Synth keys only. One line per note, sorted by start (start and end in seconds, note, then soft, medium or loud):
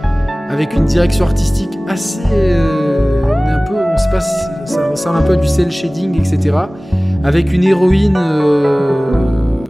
0.00 0.74 G#3 medium
0.00 0.73 C#4 medium
0.00 0.74 D4 medium
0.00 0.76 F#4 medium
0.00 0.79 E5 medium
0.00 0.26 G#5 medium
0.28 1.23 A5 medium
0.73 4.64 A3 medium
0.73 4.66 C#4 medium
0.79 4.69 G#3 medium
0.79 4.68 E4 medium
4.69 5.14 A3 soft
4.69 5.17 C#4 soft
4.69 5.20 E4 soft
4.73 5.21 B4 medium
5.15 9.07 A3 medium
5.15 9.09 C#4 medium
5.22 9.10 E4 medium
5.22 8.13 F#4 medium
7.66 8.12 A5 medium
8.15 8.39 B4 soft
8.15 8.38 D5 medium
8.15 8.61 F#5 medium
8.40 8.63 A4 medium
8.40 8.63 C#5 medium
8.64 8.88 G#4 medium
8.64 8.88 B4 medium
8.64 9.10 E5 medium
8.89 9.36 F#4 soft
8.89 9.35 A4 medium
9.08 9.66 B3 medium
9.08 9.19 C4 medium
9.15 9.66 F#3 medium
9.15 9.66 C#4 medium
9.15 9.66 E4 medium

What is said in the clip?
avec une direction artistique assez. on est un peu. On sait pas ça ressemble un peu à du cel shading, etc avec une héroïne euh,